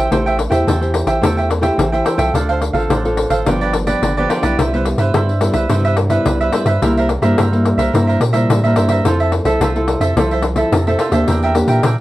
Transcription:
Already playing: C5
0.10 A1 A3 E4 G4 A4 C5 E5 G5, pandeiro
0.26 C5 E5 G5, pandeiro
0.37 muted cavaquinho stroke, pandeiro
0.49 E2 E4 G4 C5 E5 G5, pandeiro
0.66 E2 E3 A4 C5 E5 G5, pandeiro
0.81 E4 G4 C5, pandeiro
0.94 pandeiro
1.06 A1 C5 E5 G5, pandeiro
1.21 E2 A3 E4 G4 A4 C5 E5 G5, pandeiro
1.37 C5 E5 G5, pandeiro
1.49 muted cavaquinho stroke, pandeiro
1.61 E4 G4 C5 E5 G5, pandeiro
1.77 A1 E3, pandeiro
1.92 E4 G4 C5 E5 G5, pandeiro
2.05 A4 C5 E5 G5, pandeiro
2.17 C2 C4 F4 A4 C5 E5 G5, pandeiro
2.34 D2 D3 D4 A4 C5 F5, pandeiro
2.49 A4 C5 F5, pandeiro
2.61 muted cavaquinho stroke, pandeiro
2.73 A1 C4 F4 A4 C5 F5, pandeiro
2.90 A1 A2 D4 A4 C5 F5, pandeiro
3.05 C4 F4 A4, pandeiro
3.17 pandeiro
3.30 G#1 A4 C5 F5, pandeiro
3.46 G1 G2 F3 B3 D4 F4 G4 B4 D5, pandeiro
3.61 G4 B4 D5, pandeiro
3.73 muted cavaquinho stroke, pandeiro
3.87 F3 B3 D4 G4 B4 D5, pandeiro
4.02 G1 D3, pandeiro
4.17 F3 B3 D4 G4 B4 D5, pandeiro
4.29 F4 G4 B4 D5, pandeiro
4.42 B1 G3 B3 E4 G4 B4 D5, pandeiro
4.58 C2 C3 E4 B4 C5 E5, pandeiro
4.73 G3 B3 E4 B4 C5 E5, pandeiro
4.85 muted cavaquinho stroke, pandeiro
4.98 G2 B4 C5 E5, pandeiro
5.14 G2 G3 B3 E4 B4 C5 E5, pandeiro
5.29 pandeiro
5.41 G3 B3 E4, pandeiro
5.54 C2 B4 C5 E5, pandeiro
5.70 G2 C3 G3 B3 E4 B4 C5 E5, pandeiro
5.85 B4 C5 E5, pandeiro
5.97 muted cavaquinho stroke, pandeiro
6.09 G3 B3 E4 B4 C5 E5, pandeiro
6.25 C2 G2, pandeiro
6.40 B4 C5 E5, pandeiro
6.52 G3 B3 E4 B4 C5 E5, pandeiro
6.65 G2 B4 C5 E5, pandeiro
6.81 C2 C3 G3 A#3 E4 A#4 C5 E5, pandeiro
6.97 A#4 C5 E5, pandeiro
7.09 muted cavaquinho stroke, pandeiro
7.22 G2 G3 A#3 E4 A#4 C5 E5, pandeiro
7.37 G2 E4 A#4 C5 E5, pandeiro
7.52 G3 A#3 E4, pandeiro
7.66 pandeiro
7.78 C2 A#4 C5 E5, pandeiro
7.93 G2 C3 G3 A#3 E4 A#4 C5 E5, pandeiro
8.08 A#4 C5 E5, pandeiro
8.21 A#2, muted cavaquinho stroke, pandeiro
8.33 G3 A#3 E4 A#4 C5 E5, pandeiro
8.49 G2 A2, pandeiro
8.64 G3 A#3 E4 A#4 C5 E5, pandeiro
8.76 G2 E4 A#4 C5 E5, pandeiro
8.89 A#4 C5 E5, pandeiro
9.05 F2 F3 C4 E4 F4 A4 C5 E5, pandeiro
9.20 A4 C5 E5, pandeiro
9.32 muted cavaquinho stroke, pandeiro
9.45 C2 C4 E4 A4 C5 E5, pandeiro
9.60 C2 C3 F4 A4 C5 E5, pandeiro
9.76 C4 E4 A4, pandeiro
9.88 pandeiro
10.00 F2 A4 C5 E5, pandeiro
10.16 C2 F3 C4 E4 F4 A4 C5 E5, pandeiro
10.31 A4 C5 E5, pandeiro
10.43 muted cavaquinho stroke, pandeiro
10.56 C4 E4 A4 C5 E5, pandeiro
10.72 F2 C3, pandeiro
10.87 C4 E4 A4 C5 E5, pandeiro
10.99 F4 A4 C5 E5, pandeiro
11.11 D#2 A#3 D4 G4 A4 C5 E5, pandeiro
11.28 E2 E3 D4 A#4 E5 G5, pandeiro
11.43 A#4 E5 G5, pandeiro
11.55 A#3 D4 G4, muted cavaquinho stroke, pandeiro
11.68 A#2 A#4 E5 G5, pandeiro
11.83 A#2 E3 D4 A#4 E5 G5, pandeiro

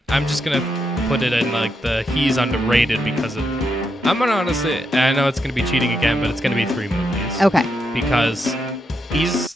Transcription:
0.09 D2 D3, kick, crash
0.31 D2, crash
0.54 F2 F3, snare, crash
0.75 crash
0.97 A2 A3, kick, crash
1.20 D2, crash
1.32 snare
1.41 G2 G3, snare, crash
1.63 crash
1.86 kick, crash
2.08 C3 C4, kick, crash
2.29 snare, crash
2.50 A2 A3, kick, crash
2.73 D2, kick, crash
2.94 D2 D3, crash
3.17 D2, snare, crash
3.38 C3 C4, kick, crash
3.51 snare
3.60 G2 G3, kick, crash
3.83 G2, crash
4.04 A#2 A#3, snare, crash
4.27 crash
4.47 D3 D4, kick, crash
4.71 G2, crash
4.92 C3 C4, snare, crash
5.14 crash
5.37 kick, crash
5.59 F2 F3, kick, crash
5.80 snare, crash
6.02 D3 D4, kick, crash
6.25 G2, kick, crash
6.46 G2 G3, crash
6.59 snare
6.69 G2, snare, crash
6.91 F2 F3, kick, crash
7.03 snare
7.13 G2 G3, kick, crash
7.35 G2, crash
7.56 A#2 A#3, snare, crash
7.80 crash
8.00 D3 D4, kick, crash
8.23 G2, crash
8.37 snare
8.45 C3 C4, snare, crash
8.68 crash
8.90 kick, crash
9.10 F2 F3, kick, crash
9.34 snare, crash

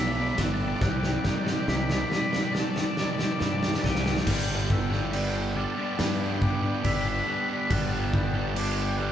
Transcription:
Already playing: B1 E3 G3 B3 D4 G4 E5 E6
0.04 G3 B3 B4 D5 B5
0.10 G3 B3 B4 D5 B5
0.19 G3 B3 B4 D5 B5
0.27 G3 B3 B4 D5 B5
0.34 G3 B3 G4 B4 D5
0.38 G1 A5 F#6, kick, snare, ride
0.42 G3 B3 B4 D5 A5
0.50 G3 B3 B4 D5
0.54 D5 A5
0.59 G3 B3 B4 A5
0.65 G3 B3 B4 D5 A5
0.73 G3 B3 B4 D5 A5
0.81 C2 C3 G3 C4 G4 D5 G5 F#6, kick, snare
0.88 C3 G3 G4 D5 G5
0.96 C3 G3 G4 D5 G5
1.03 C3 G3 G4 D5 G5, snare
1.12 C3 G3 G4 D5 G5
1.20 C3 G3 G4 D5 G5
1.24 C3 D#3 G4 D5 G5, kick, snare
1.29 G3
1.34 C3 G3 G4 D5 G5
1.42 C3 G3 G4 D5 G5
1.47 G4 G5, snare
1.51 C3 G3 D5
1.57 C3 G3 G4 D5 G5
1.66 C2 C3 D#3 G3 G4 D5 B5 D6, snare
1.74 C3 G3 G4 D5 B5
1.81 C3 G3 G4 D5 B5
1.88 C3 G3 G4 D5 B5, snare
1.96 C3 G3 G4 D5 B5
2.04 C3 G3 G4 D5 B5
2.12 C3 G3 G4 D5 B5 D#7, snare
2.19 C3 G3 G4 D5 B5
2.26 C3 G3 G4 D5 B5
2.33 C3 G4 D5 B5, snare
2.38 G3 D5
2.43 C3 G3 G4 B5
2.50 C3 G3 D4 G4 D5 A5
2.55 C3 G4 D5, snare
2.60 G3 A5
2.65 C3 G4 D5 A5
2.70 C3 G3 G4 D5
2.76 G3 A5, snare
2.81 C3 G3 G4 D5
2.85 G4 D5 A5
2.90 C3 G3 A5
2.96 C3 D#3 G3 G4 D5 D6, snare
3.01 C3 G4 D5 A5
3.07 G3 G4 D5 A5
3.12 C3 G3 A5
3.19 C3 G4 D5, snare
3.23 C3 G3 A5
3.27 G4 D5
3.32 C3 G3 G4 D5 A5
3.40 G2 C3 G3 G4 D5 A5, snare
3.47 G3 G4 D5 A5
3.51 C3 G3 A5
3.57 C3 G4 D5
3.62 C3 G3 G4 D5 A5, snare
3.70 C3 G3 G4 D5 A5, snare
3.77 C3 G3 G4 A5
3.81 C2 G3 G4 D5 G5 D#7, kick, snare
3.86 C3 G4 D5 F#5
3.92 G3 F#5 G5, snare
3.96 C3 G4 D5
4.00 C3 G3 G4 D5 F#5 G5
4.06 G3 F#5 G5, snare
4.11 C3 G4 D5 F#5
4.16 C3 G3 G4 D5 G5, snare
4.21 G3 F#5
4.26 G1 G3 B3 D4 G4 B4 G5 G6, kick, crash
4.33 G5
4.41 G5
4.48 B3 D4 G4 G5
4.57 G5
4.65 G5
4.69 G3 B3 D4 G4 E6, kick
4.74 G5
4.80 G5
4.89 D4 G4 G5, snare
4.93 B3 G5
5.04 G5
5.12 G3 B3 D4 G4 G5, crash
5.20 G5
5.28 G5
5.35 G5
5.44 G5
5.52 G3 B3 G5
5.56 D4 G4 A5 D6, muted overdriven electric guitar stroke
5.64 A5
5.72 A5
5.76 B3 D4 G4 A5
5.86 A5
5.92 A5
5.97 G2 G3 B3 D4 G4 G5, snare, crash
6.08 G5
6.15 G4 G5
6.20 B3 D4 G4 G5
6.29 G5
6.37 G3 G5
6.41 G3 B3 D4 G4 G5 D6, kick
6.51 G5
6.59 G4 G5
6.64 B3 D4 G5
6.74 G5
6.82 G1 G3 B3 D4 G4 B5 E6, kick, crash
6.93 B5
7.00 B5
7.05 B3 D4 G4 B5
7.16 B5
7.25 G3 B3 D4 B5
7.29 G4 B5 F#6
7.41 B5
7.48 B3 D4 G4 B5
7.57 B5
7.65 G3 B5
7.70 G1 G3 B3 D4 G4 A5 F#6, kick, crash
7.82 A5
7.89 B3 D4 G4 A5
7.97 A5
8.05 A5
8.12 G3 B3 D4 G4 A5 G6, kick
8.20 A5
8.28 A5
8.33 B3 D4 G4 A5
8.45 A5
8.51 G3 A5
8.55 G3 B3 D4 G4 G5 D6, crash
8.65 G5
8.73 G5
8.82 G5
8.89 G5
8.97 G3 B3 D4 G5 F#6, muted overdriven electric guitar stroke
9.01 G4 G5

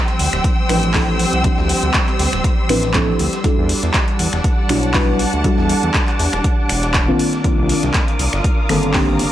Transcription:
Already playing: F3 G3 C4 D4 E4 G4 G5 C6 E6
0.08 closed hi-hat
0.19 D2, closed hi-hat, open hi-hat
0.33 D1, finger snap, snare, closed hi-hat
0.44 kick, closed hi-hat
0.69 A1 F3 C4 D4 E4 B4, finger snap, snare, closed hi-hat, open hi-hat
0.83 closed hi-hat
0.94 F3 C4 D4 E4 A4, kick, snare, clap, closed hi-hat, open hi-hat
1.19 closed hi-hat, open hi-hat
1.33 C2, closed hi-hat
1.44 F3 C4 D4 E4 G4, kick, closed hi-hat
1.58 D2, snare
1.69 closed hi-hat, open hi-hat
1.83 D2, closed hi-hat
1.94 kick, snare, clap, closed hi-hat
2.08 clap, closed hi-hat
2.19 D2, snare, closed hi-hat, open hi-hat
2.33 D1, finger snap, snare, closed hi-hat
2.44 kick, closed hi-hat
2.69 A1 F3 C4 D4 E4 B4, finger snap, closed hi-hat, open hi-hat
2.83 snare, closed hi-hat
2.94 F3 C4 D4 E4 A4, kick, snare, clap, closed hi-hat
3.19 D2, closed hi-hat, open hi-hat
3.33 snare, closed hi-hat
3.44 G3 D4 E4 F#4 A4 F#5 A5 D6, kick, closed hi-hat
3.58 E2
3.69 closed hi-hat, open hi-hat
3.83 E2, snare, closed hi-hat
3.92 G3, kick, snare, clap, closed hi-hat
4.05 F#5, closed hi-hat
4.19 E2, closed hi-hat, open hi-hat
4.33 E1, finger snap, snare, closed hi-hat
4.44 A5, kick, closed hi-hat
4.69 B1 G3 D4 E4 F#4 C#5, finger snap, snare, closed hi-hat, open hi-hat
4.83 closed hi-hat
4.94 G3 D4 E4 F#4 B4, kick, snare, clap, closed hi-hat, open hi-hat
5.19 closed hi-hat, open hi-hat
5.33 D2, closed hi-hat
5.44 G3 D4 E4 F#4 A4, kick, closed hi-hat
5.58 E2, snare
5.69 closed hi-hat, open hi-hat
5.83 E2, closed hi-hat
5.94 kick, snare, clap, closed hi-hat
6.08 clap, closed hi-hat
6.19 E2, snare, closed hi-hat, open hi-hat
6.33 E1, finger snap, snare, closed hi-hat
6.44 kick, closed hi-hat
6.69 E1, finger snap, closed hi-hat, open hi-hat
6.83 snare, closed hi-hat
6.94 kick, snare, clap, closed hi-hat
7.08 D#3 A#3 C4 D4 F4
7.19 A#4 F5 D#6, closed hi-hat, open hi-hat
7.33 snare, closed hi-hat
7.44 D#3 A#3 C4 D4 F4, kick, closed hi-hat
7.58 C2
7.69 closed hi-hat, open hi-hat
7.76 F4
7.83 C2, snare, closed hi-hat
7.94 kick, snare, clap, closed hi-hat
8.08 closed hi-hat
8.19 C2, closed hi-hat, open hi-hat
8.33 G1, finger snap, snare, closed hi-hat
8.44 kick, closed hi-hat
8.58 A#5
8.69 G1 D#3 A#3 C4 D4 A4, finger snap, snare, closed hi-hat, open hi-hat
8.83 closed hi-hat
8.94 D#3 A#3 C4 D4 G4, kick, snare, clap, closed hi-hat, open hi-hat
9.19 closed hi-hat, open hi-hat

